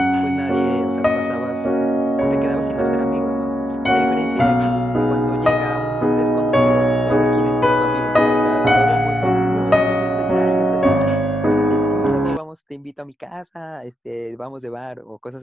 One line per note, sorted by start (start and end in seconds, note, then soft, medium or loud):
0.00 0.48 F#2 soft
0.00 1.06 F#5 medium
0.49 1.60 A#3 soft
0.49 1.60 C#4 soft
0.49 1.60 F#4 soft
1.04 2.19 D#5 medium
1.64 2.17 A#3 soft
1.64 2.17 C#4 soft
1.64 2.17 F#4 soft
2.19 2.75 C#2 soft
2.19 3.86 C#5 soft
2.78 3.83 A#3 soft
2.78 3.84 C#4 soft
2.78 3.84 F#4 soft
3.85 4.37 A#3 soft
3.85 4.37 C#4 soft
3.85 4.37 F#4 soft
3.85 4.40 F#5 medium
4.39 4.92 B1 soft
4.39 5.48 F5 medium
4.95 5.98 B3 soft
4.95 5.98 D#4 soft
4.95 5.98 G#4 soft
5.46 6.54 D#5 medium
6.01 6.51 B3 soft
6.01 6.51 D#4 soft
6.01 6.51 G#4 soft
6.53 7.08 B1 soft
6.53 7.63 C#5 medium
7.10 8.13 B3 soft
7.10 8.13 D#4 soft
7.10 8.14 G#4 soft
7.62 8.16 B4 medium
8.15 8.66 B3 soft
8.15 8.66 D#4 soft
8.15 8.66 G#4 soft
8.15 8.69 D#5 medium
8.64 9.18 A#1 medium
8.64 9.74 F#5 medium
9.22 10.25 F#3 soft
9.22 10.25 C#4 soft
9.22 10.25 F#4 soft
9.72 10.83 D#5 medium
10.29 10.80 F#3 soft
10.29 10.81 C#4 soft
10.29 10.81 F#4 soft
10.83 11.41 G#1 medium
10.83 12.37 C#5 medium
11.44 12.00 G#3 soft
11.44 12.00 B3 soft
11.44 12.00 D#4 soft
12.04 12.37 C#2 medium